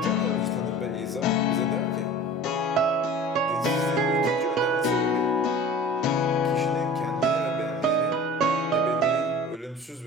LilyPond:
<<
  \new Staff \with { instrumentName = "Resonator guitar played with a steel bar" } { \time 4/4 \key cis \minor \tempo 4 = 100 cis''8 r2. r8 | r8 e''4 cis''8 b'8 gis'8 b'8 b'8~ | b'8 r2. r8 | e''4 dis''8 b'8 cis''8 dis''8 e''8. r16 | }
  \new Staff \with { instrumentName = "Accordion" } { \time 4/4 \key cis \minor << { r1 | cis''1 | b'1 | r1 | } \\ { r1 | cis'1~ | cis'2 cis'2 | r1 | } >> }
  \new Staff \with { instrumentName = "Accordion" } { \clef bass \time 4/4 \key cis \minor r1 | e1 | fis2 e2 | r1 | }
  \new Staff \with { instrumentName = "Steel-string acoustic guitar" } { \time 4/4 \key cis \minor <fis, cis fis a cis' a'>2 <fis, cis fis a cis' a'>2 | <cis e cis' gis'>4 <e cis' gis'>4 <cis e cis' dis' gis'>4 <e cis' dis' gis'>4 | <b, fis b dis' fis'>4 <fis b dis' fis'>4 <cis e b cis' gis'>2 | <cis e cis' gis'>4 <e cis' dis' gis'>4 <cis e cis' dis' gis'>4 <e cis' gis'>4 | }
>>